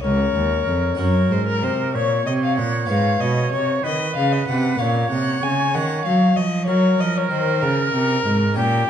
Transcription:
Already playing: C#4 F4 A#4
0.03 C#2 A#4 C#5
0.35 D#2
0.67 F2
0.95 C#4 F#4 A#4
0.99 F#2 A#4 C#5
1.31 G#2 C5
1.47 A#4
1.63 C3 C5
1.94 A#2 C#5
2.26 C3 D#5
2.43 F5
2.58 A#2 F#5
2.86 G#2 B3 F4 B4 F5
2.90 G#2
3.20 B2 D#5
3.52 C3 C#5
3.84 D#3 B4 D#5
4.16 C#3 F5
4.32 D#5
4.48 C3 F#5
4.76 A#3 C#4 C#5 F5
4.80 A#2 C#5
5.10 C3 F#5
5.43 C#3 G#5
5.74 D#3 F#5
6.05 F#3 F5
6.36 F3 D#5
6.67 F#3 A#4 C#5
6.98 F3 D#5
7.17 C#5
7.31 D#3 C5
7.62 C#3 A#4
7.94 C3
8.25 G#2
8.54 A#2 C#4 G4 C#5 G5

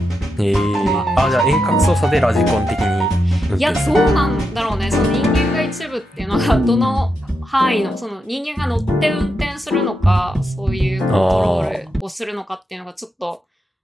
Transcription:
Already playing: F2
0.10 snare
0.21 D#2, brush sweep, snare
0.53 G2 C6, snare, hi-hat pedal
0.74 A5, snare
0.85 F2 A#5, brush sweep, snare
1.07 A5
1.17 G2 C6, snare, hi-hat pedal
1.38 A#5, snare
1.48 G#2 A#5, brush sweep, snare
1.53 B5
1.70 F#3 A#3 B3 D#4 A#5
1.81 F#2 G#5, snare, hi-hat pedal
2.03 F#5, snare
2.14 F2 F5, brush sweep, snare
2.35 F3 G#3 B3 D#4 G#5
2.46 D#2 G5, snare, hi-hat pedal
2.67 F5, snare
2.78 F#2 F#5, brush sweep, snare
3.00 A#5
3.10 F2, snare, hi-hat pedal
3.31 snare
3.42 D#2, brush sweep, snare
3.74 C#2 F5, snare, hi-hat pedal
3.95 D#3 G3 A#3 D4 F#5, muted upright bass stroke, snare
4.06 C2, brush sweep, snare
4.38 A#1, snare, hi-hat pedal
4.59 muted upright bass stroke, snare
4.70 F1, high tom
4.82 high tom
4.91 D#3 G3 A3 D4, snare
5.01 C2, hi-hat pedal, high tom
5.14 high tom
5.22 A#2 F3 A3 C4 D4, muted upright bass stroke, high tom
5.35 kick, crash
5.66 closed hi-hat
5.87 closed hi-hat
5.98 closed hi-hat
6.19 F2
6.30 A2 F3 A3 A#3 C4 D4, closed hi-hat
6.50 C3, closed hi-hat
6.63 A#2, closed hi-hat
6.83 G#2
6.95 F2, closed hi-hat
7.15 D2, closed hi-hat
7.27 D#2, closed hi-hat
7.59 F#3 G#3 A#3 C4 D#4, closed hi-hat
7.79 closed hi-hat
7.91 closed hi-hat
8.23 closed hi-hat
8.43 closed hi-hat
8.55 F2, closed hi-hat
8.75 A2
8.87 D3 G3 A3 A#3 D4 F4, closed hi-hat
9.07 F3, closed hi-hat
9.19 G3, closed hi-hat
9.39 E3
9.50 closed hi-hat
9.70 G3 A3 B3 C#4 E4, closed hi-hat
9.82 closed hi-hat
10.03 G2
10.14 B2, closed hi-hat
10.35 C3, closed hi-hat
10.46 closed hi-hat
10.67 A#2
10.78 C3, closed hi-hat
10.99 F3 A3 C4 D4 F4, closed hi-hat
11.10 closed hi-hat
11.31 A2
11.43 C3, closed hi-hat
11.63 D#3, closed hi-hat
11.74 closed hi-hat
11.95 D3

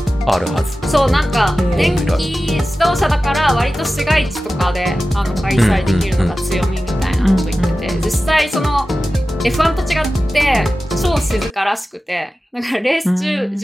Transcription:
0.07 G1 G3 A#3 D4 G4 A#4, kick, closed hi-hat, high conga, maracas
0.21 F5, maracas
0.32 djembe slap, djembe tone, maracas
0.46 G3 A#3 D4 G4 A#4, closed hi-hat, mid tom, muted conga, high conga, maracas
0.57 G4, kick, cross-stick, closed hi-hat, djembe tone, maracas
0.72 closed hi-hat, maracas
0.82 G1 G3 A#3 D4 F4 G4 A#4, mid tom, muted conga, high conga, djembe tone, maracas
0.97 closed hi-hat, maracas
1.08 D5, kick, closed hi-hat, maracas
1.21 G3 A#3 D4 G4 A#4, closed hi-hat, muted conga, high conga, djembe tone, maracas
1.33 G4, mid tom, maracas
1.47 F4, closed hi-hat, high conga, djembe tone, low conga, maracas
1.58 G3 A#3 D4 G4 D5, kick, cross-stick, closed hi-hat, muted conga, low conga, maracas
1.72 F5, djembe tone, djembe bass, maracas
1.83 low conga, maracas
1.97 D4, closed hi-hat, djembe slap, muted conga, maracas
2.09 G3 A#3 D4 G4 A#4, kick, closed hi-hat, high conga, djembe tone, low conga, maracas
2.23 closed hi-hat, maracas
2.34 F4, djembe tone, maracas
2.48 G3 A#3 D4 G4 A#4, closed hi-hat, mid tom, muted conga, high conga, maracas
2.59 D5, kick, cross-stick, closed hi-hat, djembe tone, maracas
2.73 closed hi-hat, maracas
2.84 G1 G3 A#3 D4 G4 A#4, mid tom, maracas
2.99 F4, closed hi-hat, djembe tone, djembe bass, maracas
3.09 kick, closed hi-hat, low conga, maracas
3.23 G3 A#3 D4 G4 A#4 F5, closed hi-hat, muted conga, djembe tone, maracas
3.34 D5, low conga, maracas
3.49 F4, closed hi-hat, mid tom, djembe tone, high conga, maracas
3.60 G4, kick, cross-stick, closed hi-hat, muted conga, high conga, maracas
3.74 G3 A#3 D4 G4 A#4, closed hi-hat, djembe slap, maracas
3.85 G4, djembe slap, djembe tone, maracas
3.99 A#4, closed hi-hat, muted conga, maracas
4.10 G1 G3 A3 C4 F4 A4, kick, closed hi-hat, high conga, maracas
4.25 djembe tone, maracas
4.35 D#4, djembe slap, maracas
4.49 G3 A3 C4 F4 A4, closed hi-hat, mid tom, muted conga, high conga, djembe tone, maracas
4.60 C5, kick, cross-stick, closed hi-hat, maracas
4.75 closed hi-hat, maracas
4.85 G1 G3 A3 C4 F4 A4, mid tom, muted conga, djembe tone, high conga, maracas
5.00 F4, closed hi-hat, maracas
5.11 kick, closed hi-hat, djembe tone, maracas
5.25 G3 A3 C4 F4 A4 D#5, closed hi-hat, muted conga, high conga, maracas
5.36 mid tom, djembe tone, maracas
5.50 C4, closed hi-hat, high conga, low conga, maracas
5.61 G3 A3 C4 F4 D5, kick, cross-stick, closed hi-hat, muted conga, low conga, maracas
5.76 djembe tone, djembe bass, maracas
5.87 D#4, low conga, maracas
6.01 closed hi-hat, djembe slap, muted conga, djembe tone, maracas
6.12 G3 A3 C4 F4 A4 C5, kick, closed hi-hat, high conga, low conga, maracas
6.26 djembe tone, maracas
6.37 F4, maracas
6.51 G3 A3 C4 F4 A4, closed hi-hat, mid tom, muted conga, high conga, maracas
6.62 kick, cross-stick, closed hi-hat, djembe tone, maracas
6.76 D#5, closed hi-hat, maracas
6.88 G1 G3 A3 C4 F4 A4, mid tom, djembe tone, maracas
7.02 C4, closed hi-hat, djembe bass, maracas
7.13 F4, kick, closed hi-hat, djembe tone, low conga, maracas
7.27 G3 A3 C4 F4 A4, closed hi-hat, muted conga, maracas
7.37 D#4, low conga, maracas
7.52 closed hi-hat, mid tom, high conga, djembe tone, maracas
7.63 G3 A3 C4 F4 C5 D5, kick, cross-stick, closed hi-hat, muted conga, high conga, maracas
7.77 djembe tone, maracas
7.89 F4, djembe slap, maracas
8.03 F4, closed hi-hat, muted conga, djembe tone, maracas
8.13 G1 G3 A3 C4 F4 A4, kick, closed hi-hat, high conga, maracas
8.28 D#5, maracas
8.39 djembe slap, djembe tone, maracas
8.53 G3 A3 C4 F4 A4, closed hi-hat, mid tom, muted conga, high conga, maracas
8.64 F4, kick, cross-stick, closed hi-hat, djembe tone, maracas
8.78 closed hi-hat, maracas
8.89 G1 G3 A3 C4 D#4 F4 A4, mid tom, djembe tone, high conga, maracas
9.04 closed hi-hat, maracas
9.15 C5, kick, closed hi-hat, maracas
9.29 G3 A3 C4 F4 A4, closed hi-hat, muted conga, djembe tone, high conga, maracas
9.40 F4, mid tom, maracas
9.53 F4, closed hi-hat, djembe tone, high conga, low conga, maracas
9.65 G3 A3 C4 F4 D5, kick, cross-stick, closed hi-hat, muted conga, low conga, maracas
9.79 D#5, djembe tone, djembe bass, maracas
9.90 low conga, maracas
10.04 C4, closed hi-hat, djembe slap, muted conga, maracas
10.15 G3 A3 C4 F4 A4, kick, closed hi-hat, djembe tone, high conga, low conga, maracas
10.29 closed hi-hat, maracas
10.40 D#4, djembe slap, djembe tone, maracas
10.54 G3 A3 C4 F4 A4, closed hi-hat, mid tom, muted conga, high conga, maracas
10.66 C5, kick, cross-stick, closed hi-hat, djembe tone, maracas
10.80 closed hi-hat, maracas
10.90 G1 G3 A3 C4 F4 A4, mid tom, muted conga, high conga, maracas
11.05 F4, closed hi-hat, djembe tone, djembe bass, maracas
11.16 kick, snare, closed hi-hat, low conga, maracas
11.30 G3 A3 C4 F4 A4 D#5, kick, snare, closed hi-hat, muted conga, djembe tone, maracas
11.41 snare, low conga, maracas

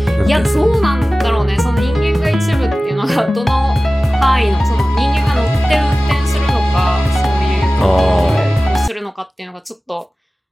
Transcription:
Already playing: C#3 G#3 C#4 C#5
0.07 C#2 E3 C#5, cajon bass
0.26 G#3, cajon slap
0.31 cajon slap
0.36 cajon slap
0.41 cajon slap
0.45 C#2 C#3 G#4, cajon bass
0.55 cajon slap
0.64 E3, cajon slap
0.74 C#2, cajon bass
0.83 G#3 E4, cajon slap
1.02 C#2 C#4, cajon bass
1.11 F#4, cajon slap
1.20 G#4 C#5, cajon slap
1.30 cajon slap
1.39 C#3, cajon slap
1.49 cajon slap
1.58 C#2 E3 A#4, cajon slap
1.77 C#2 G#3 B4, cajon bass
1.82 cajon slap
1.87 cajon slap
1.91 G#4, cajon slap
1.96 C#3, cajon slap
2.06 cajon slap
2.15 E3, cajon slap
2.25 G#2, cajon bass
2.33 G#3 E4, cajon slap
2.53 C#2 C#4, cajon bass
2.62 F#4, cajon slap
2.71 G#4 C#5
2.90 C#3
3.09 E3 C#5
3.28 G#3
3.47 C#2 C#3 C#4 E4 G#4 G#5, cajon bass
3.57 cajon slap
3.66 cajon slap
3.76 C#2, cajon bass
3.85 E5, cajon slap
4.03 C#2, cajon bass
4.13 F#5, cajon slap
4.22 G#5, cajon slap
4.32 cajon slap
4.41 cajon slap
4.51 cajon slap
4.60 C#2 A#5, cajon slap
4.79 C#2 B5, cajon bass
4.84 cajon slap
4.89 cajon slap
4.93 G#5, cajon slap
4.98 cajon slap
5.08 cajon slap
5.17 cajon slap
5.27 C#2, cajon bass
5.35 E5, cajon slap
5.46 C#3
5.54 C#2, cajon bass
5.64 F#5, cajon slap
5.73 G#5, cajon slap
5.83 cajon slap
5.92 C#2, cajon bass
6.02 cajon slap
6.11 C#2 C#6, cajon bass
6.30 cajon slap
6.35 cajon slap
6.40 cajon slap
6.44 cajon slap
6.49 C#2 G#5, cajon bass
6.59 cajon slap
6.68 cajon slap
6.78 C#2, cajon bass
6.86 E5, cajon slap
7.05 C#2, cajon bass
7.15 F#5, cajon slap
7.24 G#5, cajon slap
7.34 cajon slap
7.43 cajon slap
7.53 cajon slap
7.62 C#2 A#5, cajon slap
7.81 C#2 B5, cajon bass
7.86 cajon slap
7.91 cajon slap
7.95 G#5, cajon slap
8.00 cajon slap
8.10 cajon slap
8.19 cajon slap
8.29 G#2, cajon bass
8.37 E5, cajon slap
8.56 C#2, cajon bass
8.66 F#5, cajon slap
8.75 G#5, cajon slap

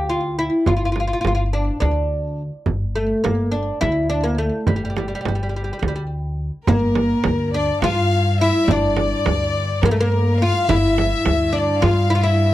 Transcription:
Already playing: D2
0.09 F4
0.39 E4
0.66 G1 F4, frame drum
0.77 F4
0.85 F4
0.92 F4, frame drum
1.00 F4
1.07 F4
1.13 F4
1.21 G1 F4, frame drum
1.27 F4
1.35 F4
1.53 D4
1.80 D2 D4, frame drum
2.66 G1, frame drum
2.95 A3
3.24 G1 A#3, frame drum
3.52 D4
3.81 D2 E4, frame drum
4.10 D4
4.24 A#3
4.38 A3
4.67 G1 G3, frame drum
4.76 G3
4.85 G3
4.90 G3
4.97 G3, frame drum
5.08 G3
5.15 G3
5.21 G3
5.25 G1 G3, frame drum
5.35 G3
5.43 G3
5.49 G3
5.56 G3
5.64 G3
5.73 G3
5.79 D2 G3, frame drum
5.88 G3
5.96 G3
6.67 G1 G2 A#3 A#4, frame drum
6.95 frame drum
7.24 D2, frame drum
7.54 D4 D5
7.82 G2 F4 F5, frame drum
8.40 E4 E5
8.68 G1 D4 D5, frame drum
8.97 frame drum
9.26 D2, frame drum
9.82 G2 A#3 A#4, frame drum
9.91 A3
9.97 A#3 A#4
10.39 F4 F5
10.67 G1 G2 E4 E5, frame drum
10.98 frame drum
11.26 D2, frame drum
11.53 D4 D5
11.82 G2 F4 F5, frame drum
12.10 E4
12.15 F4
12.23 E4 E5

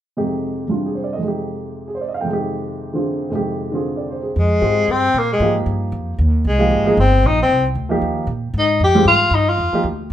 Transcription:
0.17 F2 C3 G#3 D#4 G4
0.68 C3 G3 D4 F4
0.86 G#4
0.95 C5
1.04 D5
1.13 F2 D#5
1.20 C3 G#3
1.25 D#4 G4
1.88 G#4
1.95 C5
2.01 D5
2.08 D#5
2.14 F5
2.21 F2 G5
2.25 C3 G#3
2.31 D#3 G4
2.93 D3 C4 F4 G#4
3.30 F2 C3 D#3 G#3
3.35 G4
3.72 D3 C4 F4 G#4
3.97 D5
4.10 C5
4.23 G#4
4.36 F2 G#3
4.62 G#2 C4 F4 G4 G#4
4.88 G2 C4
5.14 A#2
5.18 A#3
5.33 G#3
5.40 G#2 F3 A#3 D#4 G4
5.66 G2
5.92 F2
6.19 D#2
6.45 C2 G#3
6.59 F3 A#3 D#4 G4
6.71 G#1
6.85 F3 A#3 D#4 G#4
6.97 G1 C4
7.23 A#1 D#4
7.42 C4
7.49 C2
7.75 D2
7.89 F3 A#3 D#4 G4
8.01 D#2
8.27 A#2
8.54 G#2
8.58 D#4
8.80 F2 G4
8.95 G3 C4 F4 G#4
9.05 G#2 F4
9.31 G2 D#4
9.49 F4
9.58 F2
9.73 F3 A#3 D#4 G4, muted upright bass stroke
9.83 D2

